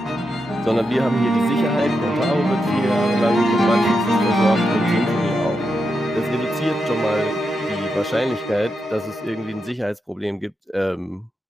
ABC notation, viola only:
X:1
M:4/4
L:1/8
Q:1/4=121
K:Eb
V:1 name="Viola"
E2 E2 D2 G2 | F2 E2 C2 F2- | F2 E2 D2 F z | G8- |
G8 |]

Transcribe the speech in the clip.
Sondern wir haben hier die Sicherheit, Contao wird vier Jahre lang mit Bugfixes versorgt und Symfony auch das reduziert schon mal die Wahrscheinlichkeit, dass es irgendwie ein Sicherheitsproblem gibt, ähm,